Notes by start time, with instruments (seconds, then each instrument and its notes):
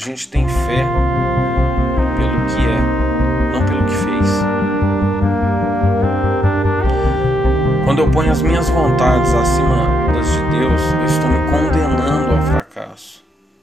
0.34 analog synth bass C2, cello section C3, synth pluck C3, ambient pad A#3 C4 G4 C5, duduk F4
0.55 analog synth bass C2, cello section C3, synth pluck D#3
0.76 analog synth bass C3
0.95 analog synth bass C2, cello section C3, synth pluck C3
1.16 cello section C3, analog synth bass C3, synth pluck G3
1.36 cello section C3, analog synth bass C3, synth pluck G3
1.57 analog synth bass C2, cello section C3, synth pluck C3
1.77 analog synth bass C2, cello section C3, synth pluck A#3
1.97 analog synth bass C2, synth pluck C3, cello section C3, duduk D#4
2.17 analog synth bass C2, cello section C3, synth pluck A#3
2.37 cello section C3, analog synth bass C3, synth pluck G3
2.57 analog synth bass C2, cello section C3, synth pluck C3
2.78 analog synth bass C2, cello section C3, synth pluck A#3
2.98 analog synth bass C2, cello section C3, synth pluck A#3
3.18 analog synth bass C2, cello section C3, synth pluck C3
3.38 analog synth bass C2, cello section C3, synth pluck A#3
3.58 cello section G2, analog synth bass G2, synth pluck G3, ambient pad D4 A#4, duduk D4
3.79 cello section G2, analog synth bass G2, synth pluck A#3
4.01 analog synth bass G3
4.20 cello section G2, analog synth bass G2, synth pluck G3
4.41 cello section G2, analog synth bass G3, synth pluck D4
4.60 cello section G2, analog synth bass G3, synth pluck D4
4.81 cello section G2, analog synth bass G2, synth pluck G3
5.01 cello section G2, analog synth bass G2, synth pluck G4
5.21 cello section G2, analog synth bass G2, synth pluck G3, duduk A#3
5.41 cello section G2, analog synth bass G2, synth pluck G4
5.62 cello section G2, analog synth bass G3, synth pluck D4
5.82 cello section G2, analog synth bass G2, synth pluck G3
6.02 cello section G2, analog synth bass G2, duduk C4, synth pluck G4
6.23 cello section G2, analog synth bass G2, synth pluck G4
6.43 cello section G2, analog synth bass G2, synth pluck G3, duduk D4
6.63 cello section G2, analog synth bass G2, duduk D4, synth pluck G4
6.82 analog synth bass C2, synth pluck C3, cello section C3, ambient pad D#3 A#3 G4 C5, duduk G4
7.04 analog synth bass C2, cello section C3, synth pluck D#3
7.24 analog synth bass C3
7.44 analog synth bass C2, synth pluck C3, cello section C3
7.65 analog synth bass C3, cello section C3, synth pluck G3
7.85 cello section C3, analog synth bass C3, synth pluck G3
8.05 analog synth bass C2, synth pluck C3, cello section C3
8.26 analog synth bass C2, cello section C3, synth pluck A#3
8.45 analog synth bass C2, synth pluck C3, cello section C3, duduk F4
8.66 analog synth bass C2, cello section C3, synth pluck A#3
8.86 cello section C3, analog synth bass C3, synth pluck G3
9.06 analog synth bass C2, synth pluck C3, cello section C3
9.27 analog synth bass C2, cello section C3, synth pluck A#3
9.47 analog synth bass C2, cello section C3, synth pluck A#3
9.66 analog synth bass C2, synth pluck C3, cello section C3
9.87 analog synth bass C2, cello section C3, synth pluck A#3
10.07 analog synth bass D#2, synth pluck D#3, cello section D#3, duduk D#4
10.28 analog synth bass D#2, cello section D#3, synth pluck G3
10.49 analog synth bass D#3
10.68 analog synth bass D#2, synth pluck D#3, cello section D#3
10.89 analog synth bass D#3, cello section D#3, synth pluck A#3
11.09 analog synth bass D#3, cello section D#3, synth pluck A#3
11.29 analog synth bass D#2, synth pluck D#3, cello section D#3
11.50 analog synth bass D#2, cello section D#3, synth pluck C4
11.70 analog synth bass D#2, synth pluck D#3, cello section D#3, duduk C4
11.90 analog synth bass D#2, cello section D#3, synth pluck C4
12.10 analog synth bass D#3, cello section D#3, synth pluck A#3
12.31 analog synth bass D#2, synth pluck D#3, cello section D#3
12.51 analog synth bass D#2, cello section D#3, synth pluck C4, duduk D4